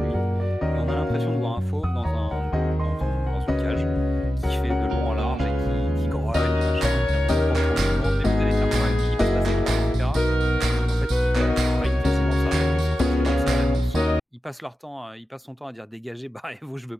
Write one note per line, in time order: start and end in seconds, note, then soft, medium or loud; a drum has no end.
0.00 0.11 D2 medium
0.00 0.36 A#2 medium
0.00 0.44 A#3 medium
0.00 0.14 F#4 medium
0.00 0.13 G#4 medium
0.00 0.16 D5 loud
0.14 0.55 F#2 medium
0.14 0.39 A#4 medium
0.14 0.39 F#5 medium
0.40 0.60 F#4 medium
0.40 0.85 D5 medium
0.61 1.02 D#2 medium
0.61 1.31 D#3 medium
0.61 0.78 C#4 medium
0.61 0.78 F#4 medium
0.61 0.78 A#4 medium
0.61 0.78 D#5 medium
0.87 1.46 C#4 medium
0.87 1.46 F#4 medium
0.87 1.46 A#4 medium
0.87 1.46 F5 medium
1.10 1.50 A#2 medium
1.57 1.79 F#2 medium
1.83 2.01 F2 medium
1.83 2.04 F#5 medium
1.83 2.04 D#6 medium
2.04 2.27 D#2 loud
2.04 2.30 C#5 medium
2.04 2.29 A#5 medium
2.31 2.49 D2 medium
2.31 2.77 A#4 medium
2.31 2.76 F#5 medium
2.52 2.93 D#2 medium
2.52 3.23 D#3 medium
2.52 2.69 C4 medium
2.52 2.69 F#4 medium
2.52 2.69 G#4 medium
2.52 2.69 D#5 medium
2.79 3.00 D#5 medium
2.79 2.99 C6 medium
3.01 3.41 C2 medium
3.01 3.26 C5 medium
3.01 3.26 G#5 medium
3.26 3.72 A#4 soft
3.26 3.72 F#5 medium
3.48 3.71 C#2 medium
3.48 4.18 C#3 medium
3.48 4.26 C#4 medium
3.48 4.26 F#4 medium
3.48 4.27 B4 medium
3.48 4.27 D#5 loud
3.75 3.93 D#2 medium
3.96 4.19 C#2 loud
4.23 4.41 C2 medium
4.43 4.85 C#2 medium
4.43 5.14 C#3 medium
4.43 4.60 C#4 medium
4.43 4.60 F#4 medium
4.43 4.60 A#4 medium
4.43 4.60 F#5 medium
4.70 5.28 C#4 medium
4.70 5.28 F#4 medium
4.70 5.28 A#4 medium
4.70 5.29 F#5 medium
4.91 5.33 C#2 medium
4.91 5.17 C#4 medium
4.91 5.16 A#4 medium
5.18 5.39 A#3 medium
5.18 5.38 F#4 medium
5.39 5.62 C#2 medium
5.39 6.09 C#3 medium
5.39 6.10 G#3 medium
5.39 6.18 C#4 medium
5.39 6.10 F4 medium
5.39 6.18 G#4 medium
5.39 6.18 B4 medium
5.39 6.18 F5 medium
5.66 5.87 B1 medium
5.87 6.09 D#2 medium
6.13 6.31 D2 medium
6.34 6.75 D#2 medium
6.34 7.05 D#3 medium
6.34 6.95 C#4 medium
6.34 6.95 D#4 medium
6.34 6.41 F4 medium
6.34 6.82 F#4 medium
6.34 6.82 A#4 medium
6.34 6.95 A#4 medium
6.34 6.79 D#5 loud
6.34 6.95 D#5 medium
6.34 tambourine medium
6.40 6.98 F#4 medium
6.61 tambourine medium
6.82 7.05 B1 medium
6.82 7.27 F#4 medium
6.82 7.27 A#4 medium
6.82 7.30 C#5 loud
6.82 clap medium
6.82 tambourine loud
7.08 7.27 C#2 medium
7.08 tambourine medium
7.29 7.70 D#2 loud
7.29 7.99 D#3 medium
7.29 7.50 C#4 medium
7.29 8.21 C#4 medium
7.29 7.50 D#4 medium
7.29 7.50 G4 medium
7.29 8.21 G4 medium
7.29 7.51 A#4 medium
7.29 8.02 A#4 loud
7.29 7.50 D#5 loud
7.29 tambourine medium
7.55 8.00 C#4 medium
7.55 8.00 D#4 medium
7.55 8.00 G4 medium
7.55 8.00 A#4 medium
7.55 8.00 C#5 medium
7.55 clap medium
7.55 tambourine medium
7.77 8.00 F#1 loud
7.77 clap loud
7.77 tambourine loud
8.03 8.22 G1 medium
8.03 8.23 A#4 medium
8.03 tambourine soft
8.24 8.65 G#1 loud
8.24 8.94 G#2 medium
8.24 8.85 B3 medium
8.24 9.64 B3 medium
8.24 8.85 D#4 medium
8.24 9.64 D#4 medium
8.24 8.85 F#4 medium
8.24 8.85 G#4 medium
8.24 9.68 G#4 medium
8.24 8.86 D#5 medium
8.24 tambourine medium
8.51 tambourine medium
8.72 9.13 A#1 loud
8.72 clap loud
8.72 tambourine loud
8.99 tambourine medium
9.19 9.61 F#1 loud
9.19 9.41 A#3 loud
9.19 9.41 E4 loud
9.19 9.41 F#4 loud
9.19 9.41 G#4 loud
9.19 9.41 D#5 loud
9.19 tambourine medium
9.45 9.90 A#3 medium
9.45 9.90 E4 medium
9.45 9.90 F#4 medium
9.45 9.90 G#4 medium
9.45 9.90 D#5 medium
9.45 clap medium
9.45 tambourine medium
9.67 9.90 A1 loud
9.67 clap loud
9.67 tambourine loud
9.94 10.12 A#1 medium
9.94 tambourine soft
10.14 10.55 B1 medium
10.14 10.85 B2 medium
10.14 10.76 B3 medium
10.14 10.76 D#4 medium
10.14 11.06 D#4 medium
10.14 10.76 F#4 medium
10.14 11.06 F#4 medium
10.14 10.76 A#4 medium
10.14 10.85 A#4 loud
10.14 10.76 D#5 medium
10.14 tambourine medium
10.40 tambourine medium
10.62 11.03 A#1 loud
10.62 clap loud
10.62 tambourine loud
10.88 11.09 A#4 medium
10.88 tambourine medium
11.09 11.50 B1 medium
11.09 12.01 D#4 medium
11.09 11.46 F#4 medium
11.09 11.47 B4 loud
11.09 tambourine medium
11.35 11.80 B3 medium
11.35 11.80 D#4 medium
11.35 11.80 F#4 medium
11.35 11.80 A#4 medium
11.35 11.41 C#5 medium
11.35 clap medium
11.35 tambourine medium
11.41 11.83 D#5 medium
11.47 11.84 F#4 medium
11.47 11.84 A#4 medium
11.47 11.84 D#5 loud
11.57 11.80 B1 loud
11.57 clap loud
11.57 tambourine loud
11.84 12.02 C2 medium
11.84 13.70 F#4 medium
11.84 13.70 A#4 medium
11.84 13.74 C#5 loud
11.84 tambourine soft
12.05 12.45 C#2 loud
12.05 12.75 C#3 medium
12.05 12.65 C#4 medium
12.05 12.66 F#4 medium
12.05 12.66 A#4 medium
12.05 tambourine medium
12.31 tambourine medium
12.52 12.93 D#2 loud
12.52 clap medium
12.52 tambourine loud
12.79 tambourine medium
12.99 13.40 C#2 loud
12.99 13.69 C#3 medium
12.99 13.21 B3 loud
12.99 13.21 C#4 medium
12.99 13.21 F4 medium
12.99 13.21 G#4 medium
12.99 13.21 C#5 loud
12.99 tambourine medium
13.26 13.70 B3 medium
13.26 13.70 C#4 medium
13.26 13.70 G#4 medium
13.26 13.70 C#5 loud
13.26 13.70 F5 medium
13.26 clap medium
13.26 tambourine medium
13.47 13.88 B1 loud
13.47 clap loud
13.47 tambourine loud
13.75 tambourine soft
13.94 14.20 D#2 loud
13.94 14.20 D#3 medium
13.94 14.20 A#3 medium
13.94 14.20 C#4 medium
13.94 14.20 D#4 medium
13.94 14.20 F#4 medium
13.94 14.20 A#4 medium
13.94 14.20 C#5 medium
13.94 14.20 D#5 loud
13.94 tambourine medium